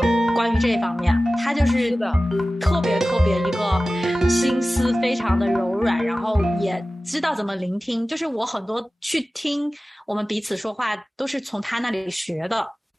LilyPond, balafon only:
<<
  \new Staff \with { instrumentName = "Balafon" } { \time 12/8 \key bes \lydian \tempo 4. = 114 f'8 r4. f''4. f''4. r4 | r8 g'4. c''4. c''4. f'4~ | f'8 c''4. f''4. f''4. bes'4~ | bes'8 r1 r4. |
r1. | }
  \new Staff \with { instrumentName = "Balafon" } { \time 12/8 \key bes \lydian bes4 r8 bes4 r8 bes4 r8 bes4 r8 | f4 r8 f4 r8 f4 r8 f4 r8 | bes4 r8 bes4 r8 bes4 r8 bes4 r8 | <f f' f''>1.~ |
<f f' f''>1. | }
>>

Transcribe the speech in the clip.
关于这一方面，他就是的特别特别一个心思非常的柔软，然后也知道怎么聆听。就是我很多去听我们彼此说话，都是从他那里学的。